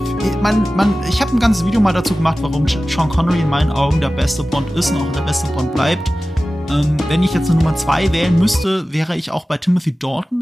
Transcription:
Already playing: A#1 D#3 G#3 B3 C#4 D#4 F#4
0.06 closed hi-hat
0.17 B1 B2 D#3 G#3 C#4 D#4 G#4, closed hi-hat
0.22 F#3 G#3 C#4
0.50 F4, closed hi-hat
0.65 closed hi-hat
0.80 C#2 F#4, snare, closed hi-hat
1.12 B1 F#4, kick, closed hi-hat
1.28 closed hi-hat
1.43 A#1 D#3 G#3 C#4 F#4, kick, closed hi-hat
1.74 G#1, closed hi-hat
1.89 closed hi-hat
2.05 G#1, snare, closed hi-hat
2.36 B1 D#3 G#3 C#4, closed hi-hat
2.53 closed hi-hat
2.65 C#2 C#3 F#3 C#4 D#4, kick, closed hi-hat
2.70 B3 D#4 B4
2.83 closed hi-hat
2.99 closed hi-hat
3.13 kick, closed hi-hat
3.29 G#1 G#4, snare, closed hi-hat
3.60 C#2, kick, closed hi-hat
3.76 closed hi-hat
3.90 D#2 C#3 F#3 B3 B4, kick, closed hi-hat
3.95 D#4
4.21 B1, kick, closed hi-hat
4.36 closed hi-hat
4.52 G#1, snare, closed hi-hat
4.69 closed hi-hat
4.81 D#2 C#4 D#4 F4 F#4 F5, closed hi-hat
4.86 F#3 A#4 C#5
4.99 closed hi-hat
5.13 D#2 D#3 G#4, closed hi-hat
5.18 C#4
5.45 F#4, closed hi-hat
5.59 closed hi-hat
5.75 F#2 A#4, snare, closed hi-hat
6.06 F2, kick, closed hi-hat
6.22 closed hi-hat
6.36 D#2 D#3 F#3 C#4 F4, kick, closed hi-hat
6.41 G#4
6.68 C#2, closed hi-hat
6.83 closed hi-hat
6.99 C#2 G#4, snare, closed hi-hat
7.30 A#1 F#3 C#4 F#4, closed hi-hat
7.46 closed hi-hat
7.59 B1 B2 G#3 B3 D#4 G#4, kick, closed hi-hat
7.63 C#4 D#4 G#4 C#5
7.76 closed hi-hat
7.92 closed hi-hat
8.06 kick, closed hi-hat
8.23 G#1, snare, closed hi-hat
8.37 closed hi-hat
8.53 C#2 B4, kick, closed hi-hat

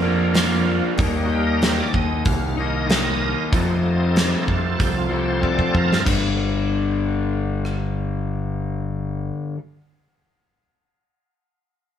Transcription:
Already playing: F2 F3 A#3 A#4
0.02 F3 A#3 D4
0.07 A#2
0.33 A#2 F3 A#3, snare, open hi-hat
0.39 A#3
0.66 D4
0.97 D#2 D#3 G3 A#3 D#4, kick, open hi-hat
1.02 D#4
1.25 F#4
1.30 G4
1.47 A#4
1.62 C5, snare, open hi-hat
1.79 D5
1.93 D#2 D#5, kick
2.25 C2 F5, kick, open hi-hat
2.57 D#3 A#3 D#4 A#4 D#5
2.86 D#3 A#3, open hi-hat
2.90 D#4, snare
3.50 F2 C3 F3 C4 A4, kick, open hi-hat
4.16 snare, open hi-hat
4.48 F2, kick
4.76 C2 F#4, kick, open hi-hat
4.81 G4
4.97 F4
5.09 F2 C3 F3
5.14 G4
5.28 C5
5.39 F2 C3 F3
5.43 D5, kick
5.59 kick
5.74 F2 A#4, kick
5.91 G2, snare
6.04 G1 G2 D3 G3, kick, crash
7.65 cross-stick

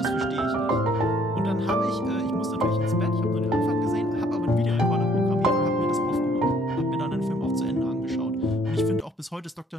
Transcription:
Already playing: C3 G3 A#3 C4 E5 F5 E6 F6
0.05 G4 G5 G6
0.21 F5 F6
0.38 C4 E5 E6
0.54 D5 D6
0.69 A2 C5 C6
0.86 A#4 A#5
1.00 E3 A4 A5
1.37 G3
1.69 A3 D5 D6
2.02 C4
2.32 A3
2.61 A2 C5 C6
2.92 F3
3.24 A3
3.52 D4 A4 A5
3.86 F4
4.16 D4
4.47 A#2
4.79 F3 G4 G5
5.14 G3
5.45 D4 C5 C6
5.80 F4
6.12 D4
6.41 C3 A#4 A#5
6.77 E3
7.11 G3
7.43 C4
7.76 E4
8.10 C4
8.43 A2
8.77 E3 A4

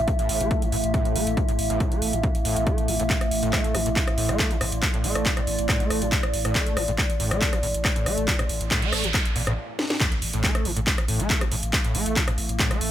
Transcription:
Already playing: A2 E5
0.08 kick, closed hi-hat
0.19 A1 A2, closed hi-hat
0.29 A1, open hi-hat
0.41 A1 A3, closed hi-hat
0.51 kick, closed hi-hat
0.62 A1 E3, closed hi-hat
0.72 A1 A2, open hi-hat
0.84 A1, closed hi-hat
0.94 A2, kick, closed hi-hat
1.05 A1, closed hi-hat
1.15 A1 A3, open hi-hat
1.27 A1, closed hi-hat
1.37 E3, kick, closed hi-hat
1.48 A1 A2, closed hi-hat
1.59 A1, open hi-hat
1.70 A1 A2, closed hi-hat
1.80 kick, closed hi-hat
1.92 A1 A3, closed hi-hat
2.02 A1, open hi-hat
2.13 A1 E3, closed hi-hat
2.23 A2, kick, closed hi-hat
2.35 A1, closed hi-hat
2.45 A1 A2, open hi-hat
2.56 A1, closed hi-hat
2.67 A3, kick, closed hi-hat
2.78 A1, closed hi-hat
2.88 A1 E3, open hi-hat
3.00 A1 A2, closed hi-hat
3.10 A2, kick, clap, closed hi-hat
3.21 A1, cross-stick, closed hi-hat
3.31 A1, open hi-hat
3.43 A1 A2, closed hi-hat
3.53 A3, kick, cross-stick, clap, closed hi-hat
3.64 A1, closed hi-hat
3.74 A1 E3, cross-stick, open hi-hat
3.86 A1 A2, closed hi-hat
3.96 kick, clap, closed hi-hat
4.08 A1, cross-stick, closed hi-hat
4.16 A1 A2 D5, open hi-hat
4.29 A1 A3, cross-stick, closed hi-hat
4.39 kick, clap, closed hi-hat
4.51 A1 E3, closed hi-hat
4.61 A1 A2, cross-stick, open hi-hat
4.72 A1, closed hi-hat
4.82 kick, cross-stick, clap, closed hi-hat
4.94 A1 A2, closed hi-hat
5.04 A1 A3, open hi-hat
5.15 A1, cross-stick, closed hi-hat
5.26 E3, kick, clap, closed hi-hat
5.37 A1 A2, cross-stick, closed hi-hat
5.47 A1, open hi-hat
5.59 A1, closed hi-hat
5.69 A2, kick, cross-stick, clap, closed hi-hat
5.80 A1 A3, closed hi-hat
5.90 A1, cross-stick, open hi-hat
6.02 A1 E3, closed hi-hat
6.12 A2, kick, clap, closed hi-hat
6.23 A1, cross-stick, closed hi-hat
6.34 A1, open hi-hat
6.45 A1 A2, cross-stick, closed hi-hat
6.55 A3, kick, clap, closed hi-hat
6.66 A1, closed hi-hat
6.77 A1 E3, cross-stick, open hi-hat
6.88 A1 A2, closed hi-hat
6.98 kick, cross-stick, clap, closed hi-hat
7.10 A1, closed hi-hat
7.20 A1 A2, open hi-hat
7.31 A1 A3, cross-stick, closed hi-hat
7.41 kick, clap, closed hi-hat
7.53 A1 E3, cross-stick, closed hi-hat
7.63 A1 A2, open hi-hat
7.74 A1, closed hi-hat
7.85 kick, cross-stick, clap, closed hi-hat
7.96 A1 A2, closed hi-hat
8.06 A1 A3, cross-stick, open hi-hat
8.18 A1, closed hi-hat
8.28 E3, kick, clap, closed hi-hat, noise sweep
8.39 A1 A2, cross-stick, closed hi-hat
8.49 A1, open hi-hat
8.61 A1, closed hi-hat
8.71 A2, kick, clap, closed hi-hat
8.82 A1 A3, closed hi-hat
8.93 A1, cross-stick, open hi-hat
9.04 A1 E3, closed hi-hat
9.14 A2, kick, cross-stick, clap, closed hi-hat
9.25 A1, closed hi-hat
9.36 A1 A#2, open hi-hat
9.47 A1 A2, cross-stick, closed hi-hat
9.79 snare
9.90 snare
10.00 A2, kick, clap, closed hi-hat, impact
10.12 A1, closed hi-hat
10.22 A1, open hi-hat
10.33 A1 A2, closed hi-hat
10.44 A3, kick, clap, closed hi-hat
10.55 A1, cross-stick, closed hi-hat
10.65 A1 E3, open hi-hat
10.77 A1 A2, closed hi-hat
10.87 kick, clap, closed hi-hat
10.98 A1, cross-stick, closed hi-hat
11.08 A1 A2, open hi-hat
11.20 A1 A3, closed hi-hat
11.30 kick, clap, closed hi-hat
11.41 A1 E3, cross-stick, closed hi-hat
11.51 A1 A2, open hi-hat
11.63 A1, closed hi-hat
11.73 kick, clap, closed hi-hat
11.84 A1 A2, closed hi-hat
11.95 A1 A3, open hi-hat
12.06 A1, closed hi-hat
12.16 E3, kick, clap, closed hi-hat
12.28 A1 A2, cross-stick, closed hi-hat
12.38 A1, open hi-hat
12.49 A1, closed hi-hat
12.59 A2, kick, clap, closed hi-hat
12.71 A1 A3, cross-stick, closed hi-hat
12.81 A1, open hi-hat

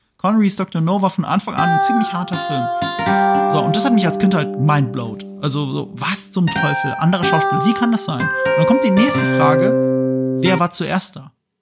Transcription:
1.58 G4
2.04 F4
2.33 F4
2.82 F4
2.99 A#4
3.06 G3 G4
3.34 D4
6.47 A#5
6.56 G5
7.23 G4
8.20 C5
8.45 A#4
8.97 D5
9.08 D5
9.14 C3 C5
10.45 A#4

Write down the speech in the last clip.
Connerys Dr. No war von Anfang an ein ziemlich harter Film. So, und das hat mich als Kind halt mindblowed. Also, so, was zum Teufel? Andere Schauspieler, wie kann das sein? Und dann kommt die nächste Frage, wer war zuerst da?